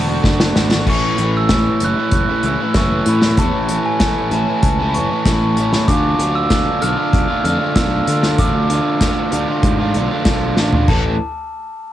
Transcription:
Already playing: fingered electric bass E1, overdriven electric guitar D3, glockenspiel A5
0.08 overdriven electric guitar A3 D4 F#4
0.23 fingered electric bass F#1, overdriven electric guitar D3 A3 D4 F#4, kick, snare
0.40 snare
0.55 fingered electric bass G#1, overdriven electric guitar D3 A3 D4 F#4, snare
0.70 overdriven electric guitar A3 D4 F#4, snare
0.86 fingered electric bass A1, overdriven electric guitar A2 E3 A3 C#4 E4, glockenspiel C#6, kick, crash
1.18 fingered electric bass A1, overdriven electric guitar E3 A3 C#4 E4, closed hi-hat
1.37 glockenspiel E6
1.49 overdriven electric guitar A2 E3 A3 C#4 E4, kick, snare, closed hi-hat
1.80 fingered electric bass F#1, overdriven electric guitar E3 A3 C#4 E4, closed hi-hat
1.85 glockenspiel F#6
1.97 overdriven electric guitar A3 C#4 E4
2.11 fingered electric bass F#1, glockenspiel F#6, kick, closed hi-hat
2.29 overdriven electric guitar A3 C#4 E4
2.43 fingered electric bass C#2, overdriven electric guitar E3 A3 C#4, glockenspiel E6, closed hi-hat
2.47 overdriven electric guitar E4
2.60 overdriven electric guitar A3 C#4 E4
2.74 fingered electric bass F#1, overdriven electric guitar A2 E3 A3 C#4, glockenspiel C#6, kick, snare, closed hi-hat
2.79 overdriven electric guitar E4
3.06 fingered electric bass A2, overdriven electric guitar E3 A3 C#4, glockenspiel B5, closed hi-hat
3.10 overdriven electric guitar E4
3.22 overdriven electric guitar A3 C#4 E4, snare
3.37 fingered electric bass E2, overdriven electric guitar A2 E3 A3 C#4 E4, glockenspiel A5, kick, closed hi-hat
3.53 fingered electric bass A1
3.69 overdriven electric guitar E3 A3 C#4 E4, closed hi-hat
3.86 glockenspiel G#5
4.00 overdriven electric guitar A2 E3 A3 C#4 E4, kick, snare, closed hi-hat
4.31 fingered electric bass A1, overdriven electric guitar E3 A3 C#4 E4, glockenspiel A5, closed hi-hat
4.48 overdriven electric guitar A3 C#4 E4
4.63 fingered electric bass C#2, glockenspiel A5, kick, closed hi-hat
4.79 overdriven electric guitar A3 C#4 E4
4.89 glockenspiel B5
4.94 fingered electric bass F#1, overdriven electric guitar E3 A3 C#4 E4, glockenspiel C#6, closed hi-hat
5.10 overdriven electric guitar A3 C#4 E4
5.25 fingered electric bass A1, overdriven electric guitar A2 E3 A3 C#4 E4, kick, snare, closed hi-hat
5.56 overdriven electric guitar E3 A3 C#4 E4, closed hi-hat
5.72 overdriven electric guitar A3 C#4 E4, snare
5.88 fingered electric bass D2, overdriven electric guitar D3 A3 D4 F4, glockenspiel D6, kick, closed hi-hat
6.19 fingered electric bass D2, overdriven electric guitar D3 A3 D4 F4, closed hi-hat
6.35 glockenspiel E6
6.50 overdriven electric guitar D3 A3 D4 F4, kick, snare, closed hi-hat
6.81 fingered electric bass B1, overdriven electric guitar D3 A3 D4 F4, glockenspiel F6, closed hi-hat
6.96 overdriven electric guitar A3 D4 F4
7.13 fingered electric bass B1, kick, closed hi-hat
7.28 overdriven electric guitar A3 D4 F4
7.44 fingered electric bass F2, overdriven electric guitar D3 A3 D4 F4, glockenspiel F6, closed hi-hat
7.59 overdriven electric guitar A3 D4 F4
7.75 fingered electric bass B1, overdriven electric guitar D3 A3 D4 F4, glockenspiel E6, kick, snare, closed hi-hat
8.07 overdriven electric guitar D3 A3 D4 F4, fingered electric bass D3, closed hi-hat
8.22 overdriven electric guitar A3 D4 F4, snare
8.38 fingered electric bass A1, overdriven electric guitar D3 A3 D4 F4, glockenspiel D6, kick, closed hi-hat
8.54 fingered electric bass D2
8.69 overdriven electric guitar D3 A3 D4 F4, closed hi-hat
9.01 overdriven electric guitar D3 A3 D4 F4, kick, snare, closed hi-hat
9.32 fingered electric bass D2, overdriven electric guitar D3 A3 D4 F4, closed hi-hat
9.48 overdriven electric guitar A3 D4 F4
9.63 fingered electric bass G#2, kick, closed hi-hat
9.79 overdriven electric guitar A3 D4 F4
9.94 fingered electric bass B1, overdriven electric guitar D3 A3 D4 F4, closed hi-hat
10.11 overdriven electric guitar A3 D4 F4
10.25 fingered electric bass B1, overdriven electric guitar D3 A3 D4 F4, kick, snare, closed hi-hat
10.57 fingered electric bass A1, overdriven electric guitar D3 A3 D4 F4, snare
10.73 overdriven electric guitar A3 D4 F4, floor tom
10.88 fingered electric bass A1, overdriven electric guitar A2 E3 A3 C#4 A4, glockenspiel A5, kick, crash

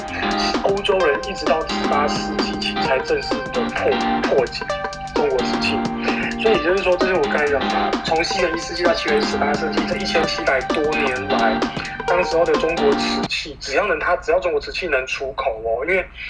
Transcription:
Already playing: string machine G5
0.08 sub bass F2, closed hi-hat
0.22 clean electric guitar G#3 D#4 F4 G4
0.31 clean electric guitar G#3 D#4 F4 G4, open hi-hat
0.46 sub bass F1
0.54 snare
0.69 kick, closed hi-hat
0.77 sub bass F1, open hi-hat
0.92 cross-stick
1.00 synth pluck C5, closed hi-hat
1.15 cross-stick
1.23 sub bass F1, open hi-hat
1.38 closed hi-hat
1.46 synth pluck D5, snare
1.61 sub bass F1, closed hi-hat
1.69 clean electric guitar G#3 D#4 F4 G4, open hi-hat
1.84 snare, closed hi-hat
1.93 sub bass F2, closed hi-hat
2.16 kick, open hi-hat
2.31 sub bass F1
2.39 snare
2.53 kick, closed hi-hat
2.62 sub bass G1, open hi-hat
2.76 clean electric guitar G#3 D#4 F4 G4
2.85 synth pluck A#4, kick, closed hi-hat
3.00 cross-stick
3.08 sub bass G1, open hi-hat
3.23 closed hi-hat
3.31 synth pluck C5, snare
3.46 sub bass G1, kick, closed hi-hat
3.54 clean electric guitar A#3 D4 F4 G4, cross-stick, open hi-hat
3.69 closed hi-hat
3.77 sub bass G2, closed hi-hat
3.92 clean electric guitar A#3 D4 F4 G4
4.00 clean electric guitar A#3 D4 F4 G4, open hi-hat
4.15 sub bass G1
4.24 snare
4.38 kick, closed hi-hat
4.47 sub bass G1, open hi-hat
4.61 cross-stick
4.70 synth pluck D5, closed hi-hat
4.84 cross-stick
4.93 sub bass G1, open hi-hat
5.07 closed hi-hat
5.16 synth pluck A#4, snare
5.30 sub bass G1, closed hi-hat
5.38 clean electric guitar A#3 D4 F4 G4, open hi-hat
5.53 snare, closed hi-hat
5.62 sub bass G2, closed hi-hat
5.85 kick, open hi-hat
6.00 sub bass G1
6.08 snare
6.23 kick, closed hi-hat
6.31 sub bass F1, open hi-hat
6.46 clean electric guitar A#3 D4 F4 G4, closed hi-hat
6.54 synth pluck D5, string machine G5, kick, closed hi-hat
6.69 cross-stick
6.77 sub bass F1, open hi-hat
6.92 closed hi-hat
7.01 synth pluck D#5, snare
7.15 sub bass F1, kick, closed hi-hat
7.23 clean electric guitar G#3 D#4 F4 G4, cross-stick, open hi-hat
7.38 closed hi-hat
7.47 sub bass F2, closed hi-hat
7.61 clean electric guitar G#3 D#4 F4 G4
7.69 clean electric guitar G#3 D#4 F4 G4, open hi-hat
7.84 sub bass F1
7.93 snare
8.07 kick, closed hi-hat
8.16 sub bass F1, open hi-hat
8.31 cross-stick
8.39 synth pluck C5, closed hi-hat
8.54 cross-stick
8.62 sub bass F1, open hi-hat
8.77 closed hi-hat
8.85 synth pluck D5, snare
9.00 sub bass F1, closed hi-hat
9.08 clean electric guitar G#3 D#4 F4 G4, open hi-hat
9.23 snare, closed hi-hat
9.31 sub bass F2, closed hi-hat
9.54 kick, open hi-hat
9.69 sub bass F1
9.77 snare
9.92 kick, closed hi-hat
10.00 sub bass G1, open hi-hat
10.15 clean electric guitar G#3 D#4 F4 G4
10.23 synth pluck D5, kick, closed hi-hat
10.38 cross-stick
10.47 sub bass G1, open hi-hat
10.61 closed hi-hat
10.70 synth pluck D5, snare
10.84 sub bass G1, kick, closed hi-hat
10.92 clean electric guitar A#3 D4 F4 G4, cross-stick, open hi-hat
11.07 closed hi-hat
11.16 sub bass G2, closed hi-hat
11.30 clean electric guitar A#3 D4 F4 G4
11.38 clean electric guitar A#3 D4 F4 G4, open hi-hat
11.54 sub bass G1
11.62 snare
11.77 kick, closed hi-hat
11.85 sub bass G1, open hi-hat
12.00 cross-stick
12.08 synth pluck A#4, closed hi-hat
12.23 cross-stick
12.31 sub bass G1, open hi-hat
12.46 closed hi-hat
12.54 synth pluck C5, snare
12.69 sub bass G1, closed hi-hat
12.77 clean electric guitar A#3 D4 F4 G4, open hi-hat
12.92 snare, closed hi-hat
13.01 sub bass D1, closed hi-hat
13.23 clean electric guitar G4

